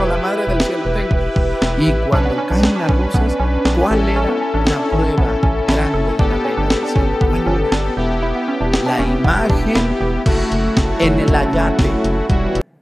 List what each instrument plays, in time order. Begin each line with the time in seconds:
Already playing: analog synth bass E1, analog polysynth E4 G4 B4
0.47 analog synth bass E1
0.60 snare
0.85 analog synth bass E1
1.11 analog synth bass E1, kick
1.36 analog synth bass E1, kick
1.62 analog synth bass E1, snare
1.87 analog synth bass A1
2.13 analog synth bass B1, analog polysynth C#4 D4 B4, synth pluck D4, kick
2.25 synth pluck B3
2.38 synth pluck C#4
2.51 analog synth bass B1, synth pluck D4
2.63 snare
2.76 synth pluck D4
2.89 analog synth bass B1, synth pluck C#4, kick
3.14 analog synth bass B1, synth pluck B3, kick
3.40 analog synth bass B1, synth pluck C#4
3.65 analog synth bass B1, synth pluck D4, snare
3.90 analog synth bass A1, analog polysynth C#4 E4 A4, synth pluck G4
4.16 synth pluck C#4
4.29 synth pluck B3
4.41 synth pluck C#4
4.54 analog synth bass A1, synth pluck D4
4.67 snare
4.79 synth pluck D4
4.92 analog synth bass A1, synth pluck C#4
5.17 analog synth bass A1, synth pluck B3, kick
5.43 analog synth bass A1, synth pluck C#4, kick
5.68 analog synth bass A1, synth pluck E4, snare
5.94 analog synth bass F#1, synth pluck A4
6.19 analog synth bass G1, analog polysynth B3 G4 A4, synth pluck D4, kick
6.32 synth pluck B3
6.45 synth pluck C#4
6.57 analog synth bass G1, synth pluck D4
6.70 snare
6.83 synth pluck D4
6.95 analog synth bass G1, synth pluck C#4, kick
7.21 analog synth bass G1, synth pluck B3, kick
7.46 analog synth bass G1, synth pluck C#4
7.72 analog synth bass G1, synth pluck D4, snare
7.97 analog synth bass E1, analog polysynth B3 E4 G4, synth pluck G4
8.23 synth pluck E4
8.35 synth pluck B3
8.48 synth pluck C#4
8.61 analog synth bass E1, synth pluck D4
8.74 snare
8.86 synth pluck D4
8.99 analog synth bass E1, synth pluck C#4
9.24 analog synth bass E1, synth pluck B3, kick
9.50 analog synth bass E1, synth pluck D4, kick
9.75 analog synth bass E1, synth pluck E4, snare
10.01 analog synth bass E1, synth pluck G4
10.26 analog synth bass F#1, analog synth pad F#3 C#4 E4 A4, analog polysynth A3 E4 F#4, kick, closed hi-hat, crash
10.52 analog synth bass F#1, closed hi-hat
10.77 analog synth bass F#1, kick, snare, closed hi-hat
11.02 analog synth bass F#1, closed hi-hat
11.28 analog synth bass F#1, kick, closed hi-hat
11.53 analog synth bass F#1, closed hi-hat
11.79 analog synth bass F#1, kick, snare, closed hi-hat
12.04 analog synth bass F#1, closed hi-hat
12.29 analog synth bass E1, analog synth pad E3 G3 B3 F#4, analog polysynth G3 E4 F#4, kick, closed hi-hat
12.55 analog synth bass E1, closed hi-hat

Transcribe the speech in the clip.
o la Madre del Cielo, tenga. Y cuando caen las rosas, ¿cuál era la prueba grande de la Reina del Cielo? ¿Cuál era? La imagen en el ayate.